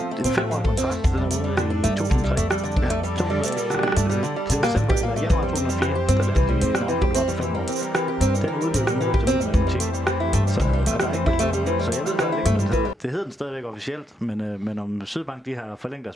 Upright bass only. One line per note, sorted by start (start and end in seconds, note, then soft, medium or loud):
0.24 0.78 A2 medium
0.78 0.99 F2 medium
1.04 1.80 F2 loud
1.84 2.06 G2 loud
2.11 2.32 C2 loud
2.37 3.39 F2 medium
3.96 4.18 G2 medium
4.49 4.71 A#2 medium
4.76 5.25 A2 medium
5.30 6.05 F2 medium
6.09 6.30 G2 loud
6.36 6.57 C2 loud
6.62 7.64 F2 medium
8.21 8.42 G2 loud
8.74 9.27 A2 medium
9.27 9.49 F2 medium
9.54 10.29 F2 medium
10.33 10.55 G2 loud
10.60 10.81 C2 loud
10.87 11.89 F2 medium
12.45 12.67 G2 loud